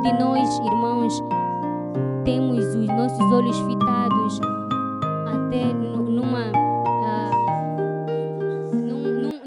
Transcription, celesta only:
\new Staff \with { instrumentName = "Celesta" } { \time 3/4 \key bes \mixolydian \tempo 4 = 97 f''8 aes''8 bes''4 bes''8. r16 | r4. g''8 c'''4 | d'''8 c'''8 ees'''8 ees'''8 ees'''8. r16 | r4. aes''8 bes''8. bes''16 |
g''2 r4 | }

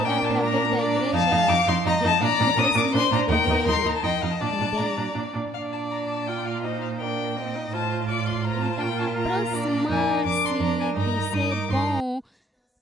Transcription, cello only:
\new Staff \with { instrumentName = "Cello" } { \clef bass \time 3/4 \key bes \major \tempo 4 = 166 bes,2. | f,8 f,8 f,8 f,8 f,8 f,8 | bes,8 bes,8 bes,8 bes,8 bes,8 bes,8 | ees,8 ees,8 ees,8 ees,8 f,8 f,8 |
bes,8 bes,8 bes,8 bes,8 bes,8 bes,8 | bes,2.~ | bes,2. | a,2. |
bes,2. | \key ees \major f,4 f,4 f,4 | g,4 g,4 g,4 | }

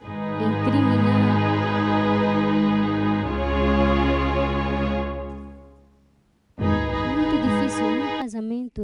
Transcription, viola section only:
\new Staff \with { instrumentName = "Viola section" } { \time 6/8 \key gis \dorian \tempo 4. = 73 <gis dis'>2.~ | <gis dis'>2. | <gis eis'>2. | r2. |
dis'8 dis'8 dis'8 dis'8 dis'8 dis'8 | }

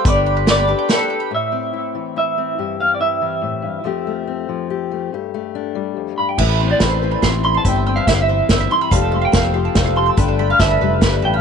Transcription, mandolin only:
\new Staff \with { instrumentName = "Mandolin" } { \time 3/4 \key a \minor \tempo 4 = 142 b'16 g''16 b''16 b'16 g''16 b''16 b'16 g''16 b''16 b'16 g''16 b''16 | r2. | r2. | r2. |
r2. | r16 b''16 c'''16 c''16 b''16 c'''8 b''16 c'''8 b''16 c'''16 | e''16 c'''16 e'''16 e''16 c'''16 e'''16 e''8 e'''16 e''16 c'''16 e'''16 | f''16 a''16 e'''16 f''16 a''16 e'''16 f''16 a''16 e'''16 f''16 a''16 e'''16 |
b'16 a''16 b''16 b'16 a''16 b''16 b'8 b''16 b'16 a''16 b''16 | }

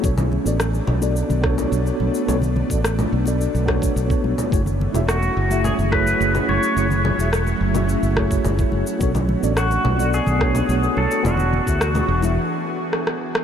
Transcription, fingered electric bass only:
\new Staff \with { instrumentName = "Fingered electric bass" } { \clef bass \time 4/4 \key b \dorian \tempo 4 = 107 b,,8 r16 a,,8 r16 b,,8 r16 b,,8 r16 b,,16 r16 b,,16 r16 | b,,8 r16 a,,8 r16 b,,8 r16 b,,8 r16 b,,16 r16 b,,16 r16 | fis,,8 r16 e,,8 r16 fis,,8 r16 fis,,8 r16 fis,,16 r16 fis,,16 r16 | fis,,8 r16 e,,8 r16 fis,,8 r16 fis,,8 r16 fis,,16 r16 fis,,16 r16 |
b,,8 r16 a,,8 r16 b,,8 r16 b,,8 r16 b,,16 r16 b,,16 r16 | e,,8 r16 d,8 r16 e,,8 r2 | }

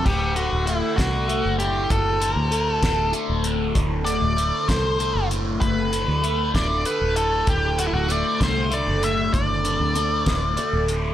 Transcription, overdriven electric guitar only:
\new Staff \with { instrumentName = "Overdriven electric guitar" } { \clef bass \time 6/8 \key d \mixolydian \tempo 4. = 65 d,8 d8 a8 d8 a8 a,8 | d,8 d8 a8 d8 a8 a,8 | d,8 d8 a8 d8 a8 a,8 | d,8 d8 a8 d8 a8 a,8 |
d,8 d8 a8 d8 a8 a,8 | d,8 d8 a8 d8 a8 a,8 | }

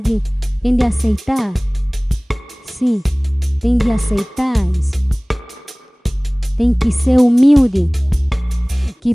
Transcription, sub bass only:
\new Staff \with { instrumentName = "Sub bass" } { \clef bass \time 4/4 \key ges \lydian \tempo 4 = 80 ges,,8. f,,16 des,8 r8 ges,,8 f,,16 r4 r16 | des,8. bes,,16 aes,,8 r8 des,8 c,16 r4 r16 | ges,,8. bes,,16 des,8 r8. ees,16 des,8 bes,,8 c,16 r16 | }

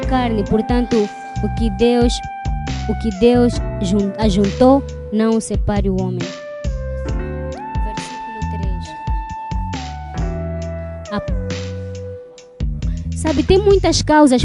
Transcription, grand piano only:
\new Staff \with { instrumentName = "Grand piano" } { \time 4/4 \key a \dorian \tempo 4 = 68 <a b c' g'>1 | <b, d a fis'>1 | <d a c' f' fis'>2.~ <d a c' f' fis'>8 <e d' fis' g'>8~ | <e d' fis' g'>2.~ <e d' fis' g'>8 r8 | }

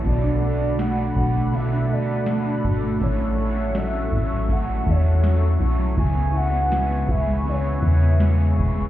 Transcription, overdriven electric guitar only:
\new Staff \with { instrumentName = "Overdriven electric guitar" } { \time 4/4 \key a \major \tempo 4 = 81 <b, fis a d' a'>8 <a d' a'>8 <fis a d' a'>8 <a d' a'>8 <b, fis a d' a'>8 <a d' a'>8 <fis a d' a'>8 <a d' a'>8 | <a, e fis a cis' a'>8 <fis a cis' a'>8 <fis a cis' a'>8 <fis a cis' a'>8 <a, e fis a cis' a'>8 <fis a cis' a'>8 <fis a cis' a'>8 <fis a cis' a'>8 | <cis e b cis' gis'>8 <b cis' gis'>8 <e b cis' gis'>8 <b cis' gis'>8 <cis e b cis' gis'>8 <b cis' gis'>8 <e b cis' gis'>8 <b cis' gis'>8 | }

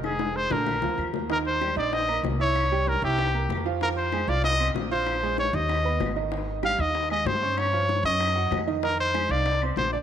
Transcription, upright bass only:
\new Staff \with { instrumentName = "Upright bass" } { \clef bass \time 4/4 \key ees \major \tempo 4 = 191 f,,4. bes,,4 d,8 ees,4~ | ees,4. bes,,4. c,4~ | c,4. c,4. f,4~ | f,4. c,4. bes,,4~ |
bes,,4. ees,4. aes,,4~ | aes,,4. ees,4. g,4~ | g,4. ges,4. f,4~ | f,4. c,4. bes,,4 | }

